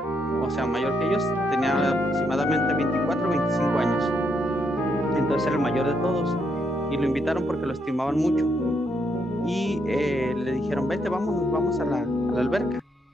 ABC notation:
X:1
M:6/8
L:1/16
Q:3/8=75
K:Eb
V:1 name="Flugelhorn"
G12 | F4 z2 D6- | D12 | E6 F6 |
G6 B2 A2 G2 | [K:Ebm] z2 B2 B2 z2 B2 B2 | z2 c2 c2 z2 c2 c2 | z2 B2 B2 z2 B2 B2 |]
V:2 name="Trumpet"
B3 A B2 e4 g2 | f4 f2 ^f3 e e2 | d3 c B2 z6 | A2 B2 c2 A3 G F2 |
E6 z6 | [K:Ebm] G6 B6 | c6 A2 B2 c2 | B6 A6 |]
V:3 name="French horn"
z2 B,2 B,2 z2 B,2 B,2 | C6 C6 | B,12 | A,6 F,6 |
G,8- G,2 z2 | [K:Ebm] E4 C2 B,3 A, B,2 | A,3 G, A,2 A,6 | F4 =D2 C3 B, C2 |]
V:4 name="Trombone" clef=bass
z2 G,2 G,2 z2 G,2 G,2 | F,6 E,6 | F,12 | E,6 D,6 |
E,8- E,2 z2 | [K:Ebm] z2 G,2 G,2 z2 G,2 G,2 | z2 A,2 A,2 z2 A,2 A,2 | z2 A,2 A,2 z2 A,2 A,2 |]
V:5 name="Tuba" clef=bass
E,,6 B,,,6 | A,,,6 =A,,,6 | B,,,6 D,,6 | C,,6 B,,,6 |
E,,8- E,,2 z2 | [K:Ebm] E,,6 B,,,6 | E,,6 E,,6 | =D,,6 D,,6 |]